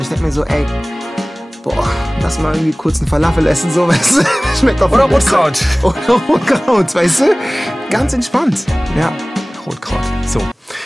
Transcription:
Already playing: A#3 C#4 D#4 F#4
0.00 closed hi-hat
0.16 F1, kick, closed hi-hat, shaker
0.35 closed hi-hat
0.49 A#1 G#3 A#3 C#4 F4 G#4, kick, closed hi-hat, shaker
0.68 closed hi-hat
0.84 closed hi-hat, shaker
1.01 A#3 C#4 F4 A#4, closed hi-hat, shaker
1.18 snare, closed hi-hat, shaker
1.36 closed hi-hat
1.52 closed hi-hat, shaker
1.70 G#1 A#3 C#4 F4 G#4, closed hi-hat
1.85 A#3 C#4 F4 A#4, kick, closed hi-hat, shaker
2.05 closed hi-hat
2.20 G#3 C#4 F4 G#4, kick, closed hi-hat, shaker
2.39 G#1, closed hi-hat, shaker
2.54 snare, closed hi-hat, shaker
2.72 closed hi-hat
2.88 D#1, kick, closed hi-hat, shaker
3.07 kick, closed hi-hat
3.22 G#1 C4 D#4 F#4 G#4, kick, closed hi-hat, shaker
3.41 closed hi-hat
3.56 C4 F#4 G#4 C5, closed hi-hat, shaker
3.74 closed hi-hat, shaker
3.90 A#3 D#4 F#4 A#4, snare, closed hi-hat, shaker
4.09 closed hi-hat
4.25 C4 F#4 G#4 C5, closed hi-hat, shaker
4.42 A#1 C4 D#4 F#4 G#4, closed hi-hat
4.57 D#4 G#4 C5 D#5, closed hi-hat, shaker
4.78 closed hi-hat
4.91 C4 D#4 F#4 G#4 C5, closed hi-hat, shaker
5.10 C2, kick, closed hi-hat, shaker
5.27 snare, closed hi-hat, shaker
5.45 closed hi-hat
5.61 C2, kick, closed hi-hat, shaker
5.80 closed hi-hat
5.95 G#3 C4 D#4 F4 G#4
6.48 A#3 D#4 F4 A#4
7.15 C4 D#4 F4 G#4
7.32 A#3 D#4 F#4 A#4
7.65 G#3 D#4 F4 G#4
8.00 kick
8.34 snare
8.52 snare
8.67 D#1 A#3 C#4 D#4 F#4, kick, closed hi-hat, shaker
8.86 closed hi-hat
9.02 closed hi-hat, shaker
9.19 closed hi-hat
9.36 snare, closed hi-hat, shaker
9.54 closed hi-hat
9.70 closed hi-hat, shaker
9.88 F#1 A#3 C#4 D#4 F#4, closed hi-hat, shaker
10.03 closed hi-hat, shaker
10.23 closed hi-hat
10.38 A#3 C#4 D#4 F#4, closed hi-hat, shaker

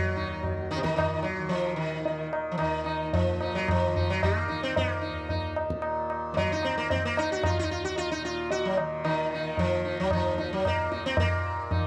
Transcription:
Already playing: D#2 A#2 D#3 F#3
0.14 D#2 D#4
0.43 tabla tin, tabla ge
0.71 D#3, tabla na
0.75 A#2 C3
0.83 D#3, tabla ke
0.96 D#3, tabla na, tabla ge
1.23 F#3, tabla te
1.39 D#3
1.49 F3, tabla tin
1.76 D#3
2.00 D#3
2.06 tabla tin
2.33 tabla na
2.52 F3
2.58 D#2 D#3, tabla na
2.84 D#4, tabla na
3.13 F3, tabla tin, tabla ge
3.22 A#2
3.41 D#4, tabla na
3.55 F#3
3.68 F3, tabla na, tabla ge
3.85 D#3
3.96 D#4, tabla ge
4.10 F#3
4.23 A#3, tabla na, tabla ge
4.47 D#3 D#4, tabla ge
4.63 C4
4.76 A#3, tabla tin, tabla ge
5.02 D#4
5.09 D#2
5.29 D#4, tabla tin, tabla ge
5.56 tabla na
5.69 A#2, tabla ke
5.82 tabla na
6.10 tabla na
6.32 D#3 A#3
6.37 F#3, tabla tin, tabla ge
6.52 D#4
6.63 C4, tabla na
6.78 A#3
6.90 D#3 C4, tabla tin, tabla ge
7.05 A#3
7.17 D#4, tabla na
7.32 F#4
7.43 F4, tabla na, tabla ge
7.55 D#2
7.59 D#4
7.71 F4
7.84 F#4
7.96 F4, tabla tin
8.11 D#4
8.17 A#2
8.25 F4
8.51 F#4, tabla tin
8.65 F#3
8.77 D#3, tabla na
9.04 D#3 D#4, tabla na
9.34 D#3 D#4
9.57 F3, tabla tin, tabla ge
9.85 D#4
10.00 D#2 F#3
10.11 F3 D#4, tabla na, tabla ge
10.38 D#4, tabla te
10.53 F#3
10.62 A#2, tabla na, tabla ge
10.67 A#3
10.92 D#4, tabla te
11.06 C4
11.17 A#2 A#3, tabla tin, tabla ge
11.71 D#4, tabla tin, tabla ge
11.79 D#3

